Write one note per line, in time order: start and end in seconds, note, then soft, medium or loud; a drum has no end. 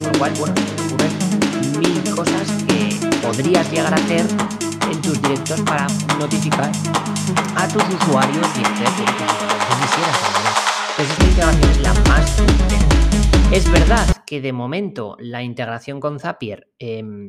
0.00 4.38 G#2 medium
0.00 4.38 D#3 medium
0.00 0.11 E4 loud
0.00 closed hi-hat medium
0.14 snare loud
0.14 closed hi-hat medium
0.25 0.30 G#3 loud
0.25 closed hi-hat soft
0.35 open hi-hat loud
0.46 0.49 F#3 loud
0.46 closed hi-hat soft
0.57 0.60 G#3 loud
0.57 snare loud
0.57 closed hi-hat medium
0.68 closed hi-hat soft
0.78 0.86 E4 loud
0.78 open hi-hat medium
0.89 closed hi-hat soft
0.99 1.04 G#3 loud
0.99 snare loud
0.99 closed hi-hat medium
1.10 closed hi-hat soft
1.20 1.24 F#3 loud
1.20 open hi-hat medium
1.32 1.34 G#3 loud
1.32 closed hi-hat medium
1.42 snare loud
1.42 closed hi-hat medium
1.53 1.60 E4 loud
1.53 closed hi-hat soft
1.63 open hi-hat medium
1.74 1.79 G#3 medium
1.74 closed hi-hat soft
1.84 snare loud
1.84 closed hi-hat medium
1.95 1.98 F#3 loud
1.95 closed hi-hat medium
2.06 2.09 G#3 loud
2.06 open hi-hat loud
2.17 closed hi-hat medium
2.27 2.35 E4 loud
2.27 snare loud
2.27 closed hi-hat medium
2.38 closed hi-hat soft
2.48 2.53 G#3 loud
2.48 open hi-hat medium
2.59 closed hi-hat medium
2.69 2.72 F#3 medium
2.69 snare loud
2.69 closed hi-hat medium
2.80 2.83 G#3 loud
2.80 closed hi-hat soft
2.91 open hi-hat loud
3.02 3.09 E4 loud
3.02 closed hi-hat medium
3.12 snare loud
3.12 closed hi-hat medium
3.23 3.28 G#3 loud
3.23 closed hi-hat soft
3.33 open hi-hat medium
3.44 3.47 F#3 loud
3.44 closed hi-hat medium
3.54 3.58 G#3 loud
3.54 snare loud
3.54 closed hi-hat medium
3.54 swell medium
3.66 closed hi-hat medium
3.76 3.81 E4 medium
3.76 open hi-hat loud
3.87 3.94 F#3 loud
3.87 closed hi-hat medium
3.97 4.00 G#3 medium
3.97 snare loud
3.97 closed hi-hat medium
4.08 closed hi-hat medium
4.18 4.23 A3 medium
4.18 open hi-hat medium
4.29 4.36 G#3 medium
4.29 closed hi-hat medium
4.39 10.78 G#2 medium
4.39 10.78 D#3 medium
4.39 kick loud
4.39 clap soft
4.39 closed hi-hat loud
4.39 riser medium
4.51 closed hi-hat medium
4.61 4.68 E4 loud
4.61 open hi-hat loud
4.72 closed hi-hat medium
4.82 4.87 G#3 loud
4.82 kick loud
4.82 clap medium
4.82 closed hi-hat medium
4.93 closed hi-hat medium
5.03 5.06 F#3 loud
5.03 open hi-hat medium
5.14 5.17 G#3 medium
5.14 closed hi-hat medium
5.25 kick loud
5.25 clap soft
5.25 closed hi-hat medium
5.36 5.43 E4 loud
5.36 closed hi-hat medium
5.46 open hi-hat loud
5.57 5.62 G#3 loud
5.57 closed hi-hat medium
5.67 kick loud
5.67 clap medium
5.67 closed hi-hat medium
5.78 5.81 F#3 loud
5.78 closed hi-hat medium
5.89 5.92 G#3 loud
5.89 open hi-hat medium
6.00 closed hi-hat medium
6.10 6.18 E4 loud
6.10 kick loud
6.10 clap medium
6.10 closed hi-hat medium
6.21 closed hi-hat medium
6.31 6.36 G#3 loud
6.31 open hi-hat loud
6.42 closed hi-hat medium
6.52 6.56 F#3 loud
6.52 kick loud
6.52 clap medium
6.52 closed hi-hat medium
6.63 6.66 G#3 loud
6.63 closed hi-hat soft
6.74 open hi-hat medium
6.85 6.92 E4 medium
6.85 closed hi-hat medium
6.95 kick loud
6.95 clap medium
6.95 closed hi-hat loud
7.06 7.11 G#3 loud
7.06 closed hi-hat medium
7.16 open hi-hat loud
7.27 7.30 F#3 loud
7.27 closed hi-hat medium
7.37 7.41 G#3 loud
7.37 kick loud
7.37 clap medium
7.37 closed hi-hat loud
7.48 closed hi-hat medium
7.59 7.66 E4 loud
7.59 open hi-hat medium
7.70 closed hi-hat medium
7.80 7.85 G#3 medium
7.80 kick loud
7.80 clap medium
7.80 closed hi-hat loud
7.91 closed hi-hat medium
8.01 8.04 F#3 medium
8.01 clap medium
8.01 open hi-hat loud
8.12 8.15 G#3 loud
8.12 closed hi-hat medium
8.22 kick loud
8.22 clap medium
8.22 closed hi-hat medium
8.34 8.41 D#4 loud
8.34 closed hi-hat medium
8.44 clap medium
8.44 open hi-hat loud
8.55 8.60 G#3 medium
8.55 closed hi-hat medium
8.65 8.70 G#3 loud
8.65 kick loud
8.65 clap medium
8.65 closed hi-hat medium
8.76 closed hi-hat medium
8.86 8.90 F#3 medium
8.86 clap medium
8.86 open hi-hat loud
8.97 9.00 G#3 loud
8.97 closed hi-hat medium
9.08 kick loud
9.08 clap medium
9.08 closed hi-hat loud
9.19 9.26 D#4 medium
9.19 closed hi-hat medium
9.29 clap medium
9.29 open hi-hat loud
9.40 9.45 G#3 medium
9.40 closed hi-hat medium
9.50 9.55 G#3 loud
9.50 kick loud
9.50 clap loud
9.50 closed hi-hat medium
9.61 clap medium
9.61 closed hi-hat medium
9.71 9.75 F#3 loud
9.71 clap medium
9.71 open hi-hat loud
9.82 9.85 G#3 loud
9.82 clap medium
9.82 closed hi-hat medium
9.93 9.98 G#3 loud
9.93 kick loud
9.93 clap loud
9.93 closed hi-hat medium
10.04 clap medium
10.04 closed hi-hat soft
10.14 10.17 F#3 loud
10.14 clap loud
10.14 open hi-hat loud
10.25 10.28 G#3 loud
10.25 clap medium
10.25 closed hi-hat soft
10.35 10.40 G#3 loud
10.35 kick loud
10.35 clap loud
10.35 closed hi-hat medium
10.46 clap medium
10.46 closed hi-hat medium
10.57 10.62 G#3 loud
10.57 clap loud
10.57 open hi-hat loud
10.68 clap loud
10.68 closed hi-hat medium
10.78 10.83 G#3 loud
10.89 snare medium
10.99 11.04 G#3 loud
10.99 snare medium
11.10 snare medium
11.20 14.13 G#2 medium
11.20 14.13 D#3 medium
11.20 11.24 G#3 loud
11.20 kick loud
11.20 snare loud
11.20 closed hi-hat loud
11.20 mid tom medium
11.20 crash loud
11.20 ride medium
11.20 sub drop medium
11.31 closed hi-hat medium
11.31 ride medium
11.42 11.52 G#1 loud
11.42 11.49 E4 loud
11.42 open hi-hat loud
11.42 ride medium
11.53 11.63 G#1 medium
11.53 closed hi-hat medium
11.53 mid tom medium
11.53 ride medium
11.63 11.68 G#3 loud
11.63 kick loud
11.63 snare loud
11.63 closed hi-hat loud
11.63 ride medium
11.74 closed hi-hat medium
11.74 ride medium
11.84 11.95 G#1 loud
11.84 11.87 F#3 loud
11.84 open hi-hat loud
11.84 mid tom medium
11.84 ride medium
11.95 12.05 G#1 medium
11.95 11.98 G#3 loud
11.95 closed hi-hat medium
11.95 ride medium
12.06 kick loud
12.06 snare loud
12.06 closed hi-hat loud
12.06 ride medium
12.16 12.24 E4 loud
12.16 closed hi-hat medium
12.16 mid tom medium
12.16 ride medium
12.27 12.37 G#1 medium
12.27 open hi-hat loud
12.27 ride medium
12.38 12.48 G#1 medium
12.38 12.43 G#3 loud
12.38 closed hi-hat medium
12.38 ride medium
12.48 kick loud
12.48 snare loud
12.48 closed hi-hat loud
12.48 mid tom medium
12.48 ride medium
12.59 12.62 F#3 loud
12.59 closed hi-hat medium
12.59 ride medium
12.69 12.80 G#1 loud
12.69 12.73 G#3 loud
12.69 open hi-hat medium
12.69 ride medium
12.80 12.91 G#1 medium
12.80 closed hi-hat medium
12.80 mid tom medium
12.80 ride medium
12.91 12.98 E4 loud
12.91 kick loud
12.91 snare loud
12.91 closed hi-hat loud
12.91 ride medium
13.02 closed hi-hat medium
13.02 ride medium
13.12 13.22 G#1 loud
13.12 13.17 G#3 loud
13.12 open hi-hat loud
13.12 mid tom medium
13.12 ride medium
13.23 13.33 G#1 medium
13.23 closed hi-hat medium
13.23 ride medium
13.33 13.36 F#3 loud
13.33 kick loud
13.33 snare loud
13.33 closed hi-hat loud
13.33 ride medium
13.44 13.47 G#3 loud
13.44 closed hi-hat medium
13.44 mid tom medium
13.44 ride medium
13.54 13.65 G#1 loud
13.54 open hi-hat medium
13.54 ride medium
13.65 13.76 G#1 medium
13.65 13.73 E4 loud
13.65 closed hi-hat medium
13.65 ride medium
13.76 kick loud
13.76 snare loud
13.76 closed hi-hat loud
13.76 mid tom medium
13.76 ride medium
13.87 13.92 G#3 loud
13.87 closed hi-hat medium
13.87 ride medium
13.97 14.07 G#1 medium
13.97 open hi-hat loud
13.97 ride medium
14.08 14.13 G#1 medium
14.08 14.11 F#3 loud
14.08 closed hi-hat medium
14.08 mid tom medium
14.08 ride medium